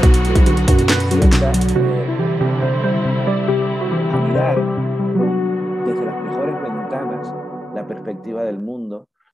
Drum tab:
HH |x--x--x--x--x--x--x--x--x--x--x--x--x-----x-x-x-|------------------------------------------------|------------------------------------------------|------------------------------------------------|
CP |------------------------x-----------x-----------|------------------------------------------------|------------------------------------------------|------------------------------------------------|
SD |------------------------o-----------o-----------|------------------------------------------------|------------------------------------------------|------------------------------------------------|
BD |o--------o--------o--------------o--------------|------------------------------------------------|------------------------------------------------|------------------------------------------------|

HH |------------------------------------------------|
CP |------------------------------------------------|
SD |------------------------------------------------|
BD |------------------------------------------------|